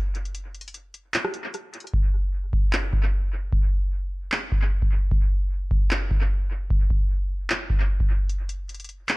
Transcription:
0.15 closed hi-hat
0.25 closed hi-hat
0.35 closed hi-hat
0.55 closed hi-hat
0.61 closed hi-hat
0.68 closed hi-hat
0.74 closed hi-hat
0.94 closed hi-hat
1.14 clap, closed hi-hat
1.25 cross-stick
1.34 closed hi-hat
1.54 closed hi-hat
1.74 closed hi-hat, open hi-hat
1.80 closed hi-hat
1.87 closed hi-hat
1.94 kick
2.53 kick
2.73 clap
2.93 kick
3.53 kick
4.32 clap
4.52 kick
4.82 kick
5.11 kick
5.71 kick
5.91 clap
6.11 kick
6.70 kick
6.90 kick
7.50 clap
7.70 kick
8.00 kick
8.29 closed hi-hat
8.49 closed hi-hat
8.69 closed hi-hat
8.74 closed hi-hat
8.80 closed hi-hat
8.84 closed hi-hat
8.89 closed hi-hat
9.09 clap, closed hi-hat

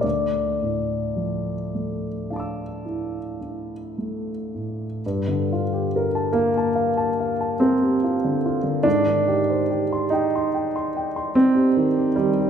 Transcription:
0.01 D2 D5
0.62 A2
1.16 F3
1.75 A3
2.30 D4 F5 A5
2.36 D6 E6
2.85 E4
3.41 D4
3.98 A3
4.55 A2
5.06 G2
5.28 D3
5.52 F4
5.73 G4
5.96 A#4
6.15 A5
6.33 A#3 F5
6.58 A5
6.75 F5
6.97 A5
7.20 F5
7.41 A5
7.60 C4 A#4
7.82 G4
8.04 F4
8.24 D3
8.46 F4
8.64 D3
8.83 G#2 D4
9.07 D#3
9.27 G4
9.50 C5
9.71 G4
9.93 C6
10.10 D#4 G5
10.35 C6
10.54 G5
10.76 C6
10.97 G5
11.16 C6
11.35 C4 C5
11.55 G4
11.77 D#3
11.98 G4
12.16 D#3 G3
12.40 G4

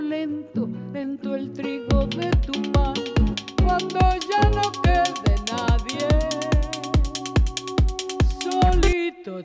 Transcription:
1.91 C#4, kick, closed hi-hat
1.97 F#4
2.01 closed hi-hat
2.12 F#5, closed hi-hat
2.22 closed hi-hat
2.33 kick, closed hi-hat
2.43 closed hi-hat
2.47 C#6
2.54 closed hi-hat
2.64 closed hi-hat
2.74 kick, closed hi-hat
2.85 closed hi-hat
2.95 closed hi-hat
3.06 closed hi-hat
3.16 kick, closed hi-hat
3.27 closed hi-hat
3.37 closed hi-hat
3.48 closed hi-hat
3.58 kick, closed hi-hat
3.69 closed hi-hat
3.79 closed hi-hat
3.90 closed hi-hat
4.00 kick, closed hi-hat
4.11 closed hi-hat
4.21 closed hi-hat
4.32 closed hi-hat
4.42 kick, closed hi-hat
4.53 closed hi-hat
4.63 closed hi-hat
4.74 closed hi-hat
4.84 kick, closed hi-hat
4.95 closed hi-hat
5.05 closed hi-hat
5.16 closed hi-hat
5.26 kick, closed hi-hat
5.37 closed hi-hat
5.47 closed hi-hat
5.58 closed hi-hat
5.68 kick, closed hi-hat
5.79 closed hi-hat
5.89 closed hi-hat
6.00 closed hi-hat
6.10 kick, closed hi-hat
6.21 closed hi-hat
6.31 closed hi-hat
6.42 closed hi-hat
6.52 kick, closed hi-hat
6.63 closed hi-hat
6.73 closed hi-hat
6.84 closed hi-hat
6.94 kick, closed hi-hat
7.05 closed hi-hat
7.15 closed hi-hat
7.26 closed hi-hat
7.36 kick, closed hi-hat
7.47 closed hi-hat
7.57 closed hi-hat
7.68 closed hi-hat
7.78 kick, closed hi-hat
7.88 closed hi-hat
7.99 closed hi-hat
8.09 closed hi-hat
8.20 kick, closed hi-hat
8.30 closed hi-hat
8.41 closed hi-hat
8.51 closed hi-hat
8.62 F#3, kick, closed hi-hat
8.72 F#1, closed hi-hat
8.83 F#1 G4, open hi-hat

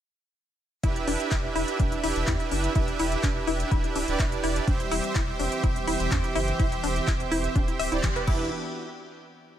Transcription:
0.83 E1 D4 E4 G4 B4 E5, kick, closed hi-hat
0.96 closed hi-hat
1.07 E1 D4, open hi-hat
1.20 closed hi-hat
1.31 E1 E4, kick, clap, closed hi-hat
1.55 E1 E4, open hi-hat
1.68 closed hi-hat
1.79 E1 D4, kick, closed hi-hat
1.92 closed hi-hat
2.03 E1 D4 E4 G4 B4 E5, open hi-hat
2.16 E1, closed hi-hat
2.27 E2 E4, kick, clap, closed hi-hat
2.40 closed hi-hat
2.51 F#1 D4, open hi-hat
2.64 closed hi-hat
2.75 E1 D4 E4 G4 B4 E5, kick, closed hi-hat
2.88 closed hi-hat
2.99 E1 E4, open hi-hat
3.12 closed hi-hat
3.23 E1 D4, kick, clap, closed hi-hat
3.47 E1 E4, open hi-hat
3.60 closed hi-hat
3.71 D1 E4, kick, closed hi-hat
3.84 closed hi-hat
3.95 D1 D4, open hi-hat
4.08 D1 D4 E4 G4 B4 D5, closed hi-hat
4.19 E1 E4, kick, clap, closed hi-hat
4.32 closed hi-hat
4.43 E1 E4, open hi-hat
4.56 closed hi-hat
4.67 E1 E3 G3 C4 D4 G4 C5 E5 G5, kick, closed hi-hat
4.80 closed hi-hat
4.91 E1 E4, open hi-hat
5.04 closed hi-hat
5.15 E1 E4, kick, clap, closed hi-hat
5.39 E1 D4, open hi-hat
5.52 closed hi-hat
5.63 E1 E4, kick, closed hi-hat
5.76 closed hi-hat
5.87 E1 E4 G4 C5 E5, open hi-hat
6.00 E1, closed hi-hat
6.11 E2 D4, kick, clap, closed hi-hat
6.24 closed hi-hat
6.35 F#1 E4, open hi-hat
6.48 closed hi-hat
6.59 E1 E4 G4 C5 E5, kick, closed hi-hat
6.72 closed hi-hat
6.83 E1 D4, open hi-hat
6.96 closed hi-hat
7.07 E1 E4, kick, clap, closed hi-hat
7.20 closed hi-hat
7.31 E1 E4, open hi-hat
7.44 closed hi-hat
7.55 D1 D4, kick, closed hi-hat
7.68 closed hi-hat
7.79 D1 E5, open hi-hat
7.92 D1 E4 G4 C5 D5, closed hi-hat
8.03 E1 E3, kick, clap, closed hi-hat
8.16 B4, closed hi-hat
8.27 E1 E3 B3 D4 E4 F#4 G4 B4 E5, kick, crash

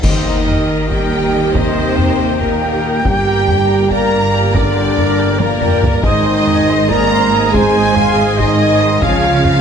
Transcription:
0.00 D#2 D#3 A#3 D#4 G4 A#4 D#5 G5, concert bass drum, taiko, crash
0.05 C5
0.26 A#4 A#5
0.47 G4 A#4 G5, taiko low-mid
0.68 A#4 A#5
0.87 G3 G4 G5, taiko
1.11 A#4 A#5
1.32 G4 G5
1.54 C3 C4 A#4 C5 D#5 A#5, taiko
1.76 G4 G5
1.96 A#4 G5 A#5, taiko low-mid
2.18 G4 G5
2.40 A#2 A#3 A#4 A#5, taiko
2.62 G4 G5
2.83 A#4 A#5
3.04 G1 G2 G3 G4 D5 G5, taiko
3.27 A#4 A#5
3.48 G4 G5, taiko low-mid
3.69 A#4 A#5
3.90 A#3 G4 A#4 D5 G5 A#5, taiko
4.11 A#4 A#5
4.33 G4 G5
4.54 D3 D4 A#4 D5 A#5, taiko
4.76 G4 G5
4.96 A#4 A#5, taiko low-mid
5.18 G4 G5, taiko rim
5.39 A#2 A#3 A#4 D5 A#5, taiko high
5.61 G4 G5, taiko low-mid
5.82 A#4 A#5, taiko low
6.03 G#1 G#2 D#3 G#3 D#4 G#4 C5 D#5 G#5, taiko
6.25 C5 C6
6.47 D#5 G#5, taiko low-mid
6.69 C5 C6
6.88 A#3 A#4 D5 D#5 G#5 A#5, taiko
6.92 A#5
7.11 C5 C6
7.32 D#5 G#5
7.50 G#3 G#4 C5 G#5 C6, taiko
7.74 D#5 G#5
7.94 C5 F5 C6, taiko low-mid
8.16 D#5 G#5
8.37 D#3 D#4 C5 D#5 C6, taiko
8.59 D#5 G#5
8.80 C5 C6
9.01 C#2 C#3 F3 F4 C#5 F5 G#5, taiko
9.23 C#5 F5, taiko rim
9.45 F5 G#5, taiko low-mid

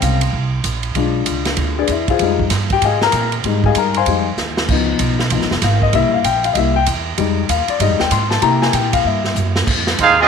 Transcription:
Already playing: C#3 G#3 C4
0.02 C2 F5, kick, hi-hat pedal, ride
0.21 ride
0.33 C2, kick
0.64 A#1, kick, hi-hat pedal, ride
0.83 ride
0.95 B1 G#3 D4 F4, kick, ride
1.26 C#2, kick, hi-hat pedal, ride
1.45 snare, ride
1.57 D2, kick, ride
1.78 D4 G#4 B4 D5
1.88 E2, kick, hi-hat pedal, ride
1.92 E4 E5
2.08 F4 G#4 C5 F5, kick, ride
2.19 F2 G3 G#3 D#4, kick, ride
2.39 kick
2.50 G2, kick, snare, hi-hat pedal, ride
2.70 G4 G5, kick, ride
2.82 G#2 G#4 D#5 F5 G#5, kick, ride
3.01 A#4 A#5, snare
3.12 A#2, kick, hi-hat pedal, ride
3.32 ride
3.44 G#2 G3 G#3 D#4, kick, ride
3.64 G#4 D#5 F5 G#5, kick
3.75 G2 A#4 A#5, kick, hi-hat pedal, ride
3.94 C5 F5 G#5 C6, ride
4.06 F2 G3 G#3 D#4, kick, ride
4.37 D#2, snare, hi-hat pedal
4.57 snare
4.68 C#2 F3 B3 D#4, kick, crash
4.99 B1, kick, hi-hat pedal, ride
5.19 snare
5.30 A#1 F3 B3 D#4, kick, ride
5.41 G#1, snare
5.51 F1, snare
5.62 G#1 F5, kick, snare, hi-hat pedal, ride
5.82 D#5, kick
5.93 C2 G3 A#3 E4 E5, kick, ride
6.03 A#1
6.13 G1 F5
6.24 A#1 G5, kick, hi-hat pedal, ride
6.44 F5, ride
6.53 C2 G3 A#3 D#5, kick, ride
6.57 E4 E5
6.76 G5
6.86 E2, kick, hi-hat pedal, ride
7.18 F2 G3 G#3 D#4, kick, ride
7.49 D#2 F5, kick, hi-hat pedal, ride
7.68 D5, muted upright bass stroke, ride
7.80 G2 G3 G#3 D#4 D#5, kick, ride
7.89 F2
8.00 D#2 G5, snare
8.11 G#2 C6, kick, hi-hat pedal, ride
8.30 A5, snare
8.41 C3 A#3 E4 G4 A#5, kick, ride
8.62 G#5, snare
8.73 A#2 G5, kick, hi-hat pedal, ride
8.93 F5, kick, ride
9.05 G2 E5, kick
9.25 snare
9.35 F#2, hi-hat pedal
9.56 snare
9.67 F2, kick, crash
9.87 snare
9.98 D#2 G#3 C4 D#4 F4 G#4 C5 F5, kick, hi-hat pedal, ride
10.19 G#3 C4 D#4 F4 G#4 D#5

